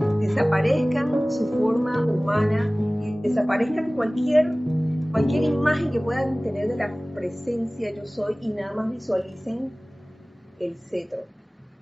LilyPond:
<<
  \new Staff \with { instrumentName = "Felt piano" } { \time 6/8 \key fis \major \tempo 4. = 41 gis'8 ais'8 b'8 cis''8 b'8 ais'8 | gis'2~ gis'8 r8 | <fis, cis ais cis' fis' ais'>2.~ | <fis, cis ais cis' fis' ais'>2. | }
  \new Staff \with { instrumentName = "Felt piano" } { \time 6/8 \key fis \major gis,8 dis8 b8 dis'8 b8 dis8 | gis,8 gis8 b8 dis'8 b8 dis8 | r2. | r2. | }
>>